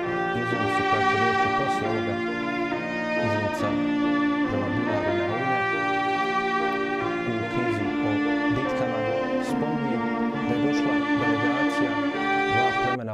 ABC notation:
X:1
M:3/4
L:1/16
Q:1/4=70
K:Bb
V:1 name="Violin"
g8 f4 | e4 d4 c d e f | g8 f4 | d4 c4 B4 |
d8 g4 |]
V:2 name="Cello"
G8 F4 | E4 D4 C D E F | G8 F4 | D4 C4 B,4 |
D8 G4 |]
V:3 name="Grand piano"
[B,,,B,,]2 [DFB]2 [B,,,B,,]2 [DFB]2 [B,,,B,,]2 [DFB]2 | [B,,,B,,]2 [CFA]2 [B,,,B,,]2 [CFA]2 [B,,,B,,]2 [CFA]2 | [B,,,B,,]2 [DFB]2 [B,,,B,,]2 [DFB]2 [B,,,B,,]2 [DFB]2 | [D,,D,]2 [DFB]2 [D,,D,]2 [DFB]2 [D,,D,]2 [DFB]2 |
[D,,D,]2 [DFB]2 [D,,D,]2 [DFB]2 [D,,D,]2 [DFB]2 |]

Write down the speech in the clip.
izvidnici koja će doći poslije ovoga izvidnica prema Bunaru Meune, u knjizi o bitkama, spominje da je došla delegacija dva plemena